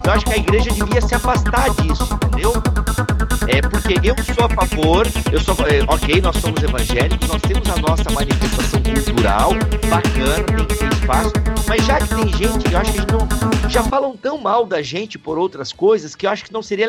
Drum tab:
HH |x--x--o--x--x--x--o--x--x--x--o--x--x--x--o--o--|x--x--o--x--x--x--o--x--x--x--o--x--x--x--o--x--|x--x--o--x--x--x--o--x--x--x--o--x--x--x--o--o--|x--x--o--x--x--x--o--x--x--x--o--x--x--x--o--x--|
SD |------------------------------------------------|------------------------------------------------|------------------------------------------------|------------------------------------------------|
BD |o-----------o-----------o-----------o-----------|o-----------o-----------o-----------o-----------|o-----------o-----------o-----------o-----------|o-----------o-----------o-----------o-----------|

HH |x--x--o--x--x--x--o--x--x--x--o--x--x--x--o--o--|x--x--o--x--x--x--o--x--x--x--o--x--x--x--o--x--|x--x--o--x--x--x--o--x--x--x--o--x--x--x--o--o--|x--x--o--x--x--x--o--x--x--x--o--x--x--x--o--x--|
SD |------------------------------------o---o---o---|------------o-----------------------o-----------|------------o-----------------------o-----------|------------o-----------------------o-----------|
BD |o-----------o-----------o-----------o-----------|o-----------o-----------o-----------o-----------|o-----------o-----------o-----------o-----------|o-----------o-----------o-----------o-----------|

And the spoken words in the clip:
eu acho que a igreja devia se afastar disso, entendeu? É porque eu sou a favor, eu sou, é, ok, nós somos evangélicos, nós temos a nossa manifestação cultural, bacana, tem que ter espaço, mas já que tem gente, eu acho que a gente não. Já falam tão mal da gente por outras coisas que eu acho que não seria